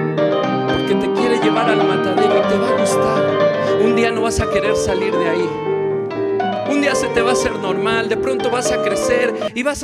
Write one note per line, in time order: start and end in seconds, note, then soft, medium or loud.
0.00 0.14 A#1 medium
0.00 0.14 D#3 medium
0.00 0.40 A#3 medium
0.00 0.13 A4 medium
0.17 0.39 C2 medium
0.17 0.29 A#3 medium
0.17 0.37 D#4 soft
0.17 0.37 G4 soft
0.17 0.37 A#4 medium
0.17 0.29 D5 medium
0.31 0.42 C4 medium
0.31 0.42 D#5 medium
0.42 0.77 C2 medium
0.42 0.90 C3 medium
0.42 0.66 D#4 medium
0.42 0.66 G5 medium
0.66 1.06 C4 soft
0.66 1.06 D#4 soft
0.66 1.14 D#4 medium
0.66 1.07 A#4 soft
0.66 1.14 G5 loud
0.90 1.26 G2 medium
0.90 1.39 G3 medium
1.16 1.36 C4 soft
1.16 1.36 D#4 soft
1.16 1.41 F#4 medium
1.16 1.36 A#4 medium
1.16 1.40 A5 loud
1.40 1.76 D#2 medium
1.40 1.89 D#3 medium
1.40 1.54 D#4 medium
1.40 1.55 G5 medium
1.55 1.66 D4 medium
1.55 1.67 F#5 medium
1.65 1.89 A#3 soft
1.65 1.79 D4 medium
1.65 2.06 D#4 soft
1.65 2.06 G4 soft
1.65 1.80 F#5 loud
1.79 2.14 D#4 medium
1.79 2.14 G5 loud
1.90 2.26 A#1 medium
1.90 2.14 A#3 medium
2.15 2.35 A#3 soft
2.15 2.28 D4 medium
2.15 2.36 D#4 soft
2.15 2.36 G4 medium
2.15 2.28 F#5 medium
2.30 2.35 A#3 medium
2.30 2.32 C4 medium
2.30 2.35 D5 medium
2.30 2.33 D#5 medium
2.36 2.88 G3 medium
2.36 2.42 C4 medium
2.36 2.42 D#5 medium
2.41 2.76 G2 medium
2.41 2.65 A#3 medium
2.41 2.65 D5 medium
2.64 2.78 A3 medium
2.64 3.05 D4 soft
2.64 3.05 G4 soft
2.64 3.05 A#4 soft
2.64 2.77 C5 medium
2.78 2.90 A#3 medium
2.78 2.90 D5 medium
2.90 3.26 D2 medium
2.90 3.39 D3 medium
2.90 3.14 G3 medium
2.90 3.16 C5 medium
3.15 3.27 A#3 medium
3.15 3.36 D4 soft
3.15 3.36 G4 soft
3.15 3.36 A#4 soft
3.15 3.28 D5 medium
3.28 3.40 C4 medium
3.28 3.40 D#5 medium
3.40 3.75 D#2 medium
3.40 3.89 D#3 medium
3.40 3.52 A#3 medium
3.40 3.52 D5 medium
3.53 3.64 A3 medium
3.53 3.66 C5 medium
3.66 4.12 A#3 medium
3.66 4.06 D#4 soft
3.66 4.06 G4 soft
3.66 4.06 A#4 soft
3.66 4.13 D5 medium
3.89 4.25 A#1 medium
3.89 4.39 A#3 medium
4.16 4.35 D#4 soft
4.16 4.36 G4 soft
4.16 4.36 A#4 soft
4.40 4.89 D3 medium
4.40 4.52 D#5 medium
4.52 4.64 D5 medium
4.65 5.05 D4 soft
4.65 5.05 F#4 soft
4.65 5.06 A4 soft
4.65 4.88 C5 medium
4.89 5.38 A2 medium
4.89 5.01 A#4 medium
5.01 5.12 A4 medium
5.12 5.35 D4 soft
5.12 5.35 F#4 soft
5.12 5.25 C5 medium
5.17 5.36 A4 soft
5.26 5.38 A#4 medium
5.39 5.89 D#3 medium
5.39 5.86 A4 medium
5.65 6.05 D#4 soft
5.65 6.05 G4 soft
5.65 6.06 A#4 soft
5.90 6.38 A#2 medium
6.15 6.35 D#4 soft
6.15 6.35 G4 soft
6.15 6.36 A#4 soft
6.40 6.89 G2 medium
6.40 6.52 F#5 medium
6.52 6.64 D#5 medium
6.65 7.05 A#3 soft
6.65 7.05 D4 soft
6.65 7.05 G4 soft
6.65 6.89 D5 medium
6.91 7.39 D3 medium
6.91 6.99 C5 medium
7.00 7.14 A#4 medium
7.00 7.03 C5 soft
7.15 7.35 A#3 soft
7.15 7.35 D4 soft
7.15 7.35 G4 soft
7.15 7.27 D5 medium
7.28 7.41 C5 medium
7.40 7.89 D#3 medium
7.40 7.86 A#4 medium
7.65 8.05 A#3 soft
7.65 8.05 D#4 soft
7.65 8.06 G4 soft
7.90 8.39 A#2 medium
8.14 8.35 A#3 soft
8.14 8.35 D#4 soft
8.14 8.35 G4 soft
8.39 8.88 D3 medium
8.39 8.51 G5 medium
8.52 8.65 F#5 medium
8.65 9.05 A3 soft
8.65 9.05 D4 soft
8.65 9.06 F#4 soft
8.65 8.90 D#5 medium
8.89 9.38 A2 medium
8.89 9.03 D5 medium
9.02 9.26 C5 medium
9.14 9.34 A3 soft
9.14 9.35 D4 soft
9.14 9.35 F#4 soft
9.39 9.48 A#2 medium
9.39 9.48 D#5 medium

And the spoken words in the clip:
porque te quiere llevar al matadero y te va a gustar. Un día no vas a querer salir de ahí. Un día se te va a hacer normal, de pronto vas a crecer y vas